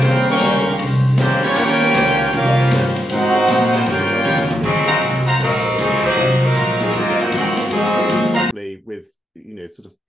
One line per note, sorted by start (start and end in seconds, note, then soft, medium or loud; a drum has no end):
0.00 0.40 D#2 medium
0.00 0.28 C#3 loud
0.00 0.29 D#3 soft
0.00 0.38 G3 loud
0.00 0.28 G3 loud
0.00 0.28 C4 loud
0.00 0.38 C#4 medium
0.00 0.29 C#4 medium
0.00 0.38 F4 loud
0.00 0.38 C5 loud
0.00 ride medium
0.05 0.30 G4 medium
0.05 0.30 A#4 loud
0.05 0.31 C5 medium
0.05 0.29 F5 loud
0.05 0.29 G5 medium
0.05 0.29 C6 loud
0.27 0.64 G3 loud
0.27 0.64 A#3 loud
0.27 0.64 C#4 loud
0.27 0.65 A#4 loud
0.27 0.65 F5 loud
0.27 0.65 G5 loud
0.27 0.65 C#6 loud
0.27 snare soft
0.41 0.79 C#2 loud
0.41 0.67 D#3 medium
0.41 0.68 C#4 medium
0.41 0.68 G4 medium
0.41 0.69 C5 medium
0.41 snare medium
0.41 hi-hat pedal medium
0.41 ride medium
0.68 0.80 C#3 medium
0.68 0.79 G3 medium
0.68 0.79 A#3 medium
0.68 0.80 G4 medium
0.68 0.80 C#5 medium
0.68 0.80 F5 medium
0.68 0.79 A#5 medium
0.79 1.17 C2 medium
0.79 1.06 D#3 soft
0.79 1.06 C#4 medium
0.79 1.07 G4 medium
0.79 1.07 C5 medium
0.79 ride medium
1.18 1.55 F2 loud
1.18 1.41 C#3 medium
1.18 1.44 D#3 medium
1.18 1.41 G3 medium
1.18 1.42 A#3 medium
1.18 1.41 C4 medium
1.18 1.45 C#4 medium
1.18 1.42 F4 medium
1.18 1.45 G4 medium
1.18 1.42 G4 medium
1.18 1.42 C5 loud
1.18 1.46 C5 medium
1.18 snare medium
1.18 hi-hat pedal medium
1.18 ride medium
1.42 1.56 G3 medium
1.42 1.92 G3 loud
1.42 1.56 A#3 medium
1.42 1.58 A#3 medium
1.42 1.56 C#4 medium
1.42 1.92 C#4 loud
1.42 1.92 F4 loud
1.42 1.58 F4 medium
1.42 1.58 G4 medium
1.42 1.92 C#5 loud
1.42 1.58 C#5 medium
1.42 ride medium
1.56 1.94 D#2 medium
1.56 1.83 D#3 medium
1.56 2.33 A#3 loud
1.56 2.33 C#4 loud
1.56 1.83 C#4 medium
1.56 2.34 F4 loud
1.56 2.34 G4 loud
1.56 1.84 G4 medium
1.56 2.34 A#4 loud
1.56 1.84 C5 medium
1.56 2.34 C#5 loud
1.56 2.34 G5 loud
1.56 ride medium
1.81 snare medium
1.95 2.32 C#2 loud
1.95 2.21 D#3 medium
1.95 2.12 G3 medium
1.95 2.12 C#4 medium
1.95 2.22 C#4 medium
1.95 2.12 F4 medium
1.95 2.22 G4 medium
1.95 2.12 C5 medium
1.95 2.22 C5 medium
1.95 snare medium
1.95 hi-hat pedal medium
1.95 ride medium
2.33 2.70 C2 medium
2.33 2.59 D#3 medium
2.33 2.93 A#3 medium
2.33 2.60 C#4 medium
2.33 2.93 C#4 medium
2.33 2.94 C#4 medium
2.33 2.93 F4 medium
2.33 2.60 G4 medium
2.33 2.94 G4 medium
2.33 2.94 A#4 medium
2.33 2.61 C5 medium
2.33 2.94 F5 loud
2.33 ride medium
2.58 3.07 G3 medium
2.58 3.07 C#4 medium
2.58 3.07 F4 medium
2.58 3.07 C5 loud
2.71 3.08 G2 loud
2.71 2.97 D#3 medium
2.71 2.98 C#4 medium
2.71 2.98 G4 medium
2.71 2.99 C5 medium
2.71 snare medium
2.71 hi-hat pedal medium
2.71 ride medium
2.96 ride medium
3.09 3.47 G#2 medium
3.09 3.36 G#2 medium
3.09 3.37 F#3 medium
3.09 3.83 C4 loud
3.09 3.37 C4 medium
3.09 3.83 D#4 loud
3.09 3.84 D#4 loud
3.09 3.83 F#4 medium
3.09 3.84 A#4 loud
3.09 3.84 C5 loud
3.09 3.84 F#5 loud
3.09 ride medium
3.13 3.38 F4 medium
3.48 3.75 G#2 medium
3.48 3.85 A#2 loud
3.48 3.75 F#3 medium
3.48 3.75 C4 medium
3.48 3.76 F4 medium
3.48 snare medium
3.48 hi-hat pedal medium
3.48 ride medium
3.73 3.82 G3 medium
3.73 3.82 C#4 medium
3.73 3.82 F4 medium
3.73 3.82 C5 loud
3.73 snare soft
3.73 ride medium
3.86 4.24 G2 medium
3.86 4.13 D#3 medium
3.86 4.51 A#3 medium
3.86 4.50 C#4 medium
3.86 4.14 C#4 medium
3.86 4.51 F4 medium
3.86 4.50 G4 medium
3.86 4.14 G4 medium
3.86 4.51 A#4 medium
3.86 4.14 C5 medium
3.86 4.51 C#5 medium
3.86 4.51 G5 loud
3.86 ride medium
4.24 4.62 F2 loud
4.24 4.51 D#3 medium
4.24 4.41 G3 medium
4.24 4.41 C#4 medium
4.24 4.52 C#4 medium
4.24 4.41 F4 medium
4.24 4.52 G4 medium
4.24 4.41 C#5 loud
4.24 hi-hat pedal medium
4.28 4.53 C5 medium
4.38 mid tom medium
4.51 mid tom loud
4.63 5.01 G#1 medium
4.63 4.89 G#2 soft
4.63 5.23 F#3 medium
4.63 4.90 F#3 soft
4.63 5.23 C4 medium
4.63 4.91 C4 soft
4.63 5.23 D#4 medium
4.63 4.91 F4 soft
4.63 5.24 G#4 medium
4.63 kick medium
4.63 crash medium
4.88 5.00 F#3 medium
4.88 5.01 A#3 medium
4.88 5.01 C4 medium
4.88 5.01 D#4 medium
4.88 5.01 F4 medium
4.88 4.97 F#4 medium
4.88 4.97 C5 medium
4.88 4.97 F5 medium
4.88 4.97 A#5 loud
4.88 kick soft
5.01 5.39 C2 medium
5.01 5.28 G#2 medium
5.01 5.29 F#3 medium
5.01 5.29 C4 medium
5.01 5.30 F4 medium
5.01 hi-hat pedal medium
5.01 ride medium
5.27 5.36 F#4 medium
5.27 5.36 C5 medium
5.27 5.36 F5 medium
5.27 5.36 A#5 loud
5.27 ride soft
5.40 5.77 A#1 medium
5.40 5.67 G#2 soft
5.40 5.67 F#3 soft
5.40 5.77 F#3 medium
5.40 5.77 C4 medium
5.40 5.68 C4 medium
5.40 5.77 D#4 medium
5.40 5.68 F4 soft
5.40 5.77 A#4 loud
5.40 ride medium
5.78 6.16 C#2 medium
5.78 6.05 G#2 medium
5.78 6.06 F#3 medium
5.78 6.04 F#3 medium
5.78 6.04 C4 medium
5.78 6.06 C4 medium
5.78 6.05 D#4 medium
5.78 6.06 F4 medium
5.78 6.05 G#4 medium
5.78 hi-hat pedal soft
5.78 ride medium
6.03 6.41 A#3 medium
6.03 6.41 D#4 medium
6.03 6.41 F#4 medium
6.03 6.41 C5 loud
6.03 kick medium
6.03 crash medium
6.16 6.54 C2 medium
6.16 6.43 G#2 soft
6.16 6.76 F#3 medium
6.16 6.44 F#3 soft
6.16 6.76 A#3 soft
6.16 6.76 C4 medium
6.16 6.44 C4 medium
6.16 6.76 D#4 medium
6.16 6.76 F4 medium
6.16 6.45 F4 medium
6.44 6.82 F#3 medium
6.44 6.81 C4 medium
6.44 6.81 D#4 medium
6.44 6.82 A#4 loud
6.55 6.93 A#1 medium
6.55 6.82 G#2 medium
6.55 6.82 F#3 medium
6.55 6.82 C4 medium
6.55 6.83 F4 medium
6.55 7.14 F#4 medium
6.55 7.14 C5 medium
6.55 7.14 F5 medium
6.55 7.14 A#5 medium
6.55 hi-hat pedal medium
6.55 ride medium
6.80 6.93 F#3 medium
6.80 6.94 F#3 medium
6.80 6.93 A#3 medium
6.80 6.93 C4 medium
6.80 6.94 C4 medium
6.80 6.93 D#4 medium
6.80 6.94 D#4 medium
6.80 6.93 F4 medium
6.80 6.94 G#4 medium
6.80 snare soft
6.80 ride soft
6.93 7.17 F2 medium
6.93 7.20 G#2 soft
6.93 7.21 F#3 medium
6.93 7.19 A#3 medium
6.93 7.21 C4 soft
6.93 7.19 C4 medium
6.93 7.21 D#4 medium
6.93 7.21 F4 loud
6.93 7.22 F4 medium
6.93 ride medium
7.18 7.33 D#3 medium
7.18 7.33 A#3 medium
7.18 7.33 C4 medium
7.18 7.34 F#4 medium
7.18 muted upright bass stroke soft
7.32 7.70 F#2 medium
7.32 7.59 G#2 medium
7.32 7.63 D#3 medium
7.32 7.59 F#3 medium
7.32 7.63 A#3 medium
7.32 7.60 C4 medium
7.32 7.63 C4 medium
7.32 7.60 F4 medium
7.32 7.64 F#4 medium
7.32 hi-hat pedal medium
7.32 ride medium
7.57 snare medium
7.57 ride soft
7.70 8.08 G#2 medium
7.70 7.98 G#2 medium
7.70 7.98 F#3 soft
7.70 8.32 F#3 medium
7.70 8.32 C4 medium
7.70 7.99 C4 medium
7.70 8.32 D#4 medium
7.70 8.32 G#4 medium
7.70 ride medium
7.75 7.99 F4 medium
7.84 snare soft
7.96 8.45 F#3 medium
7.96 8.46 A#3 medium
7.96 8.46 C4 medium
7.96 8.46 D#4 medium
7.96 8.46 F4 medium
7.96 snare soft
8.09 8.47 D#2 medium
8.09 8.36 G#2 medium
8.09 8.37 F#3 medium
8.09 8.37 C4 medium
8.09 8.37 F4 medium
8.09 hi-hat pedal medium
8.09 ride medium
8.34 8.44 F#4 medium
8.34 8.44 C5 medium
8.34 8.44 F5 medium
8.34 8.44 A#5 loud
8.34 snare soft
8.34 ride medium
8.47 8.51 G#2 soft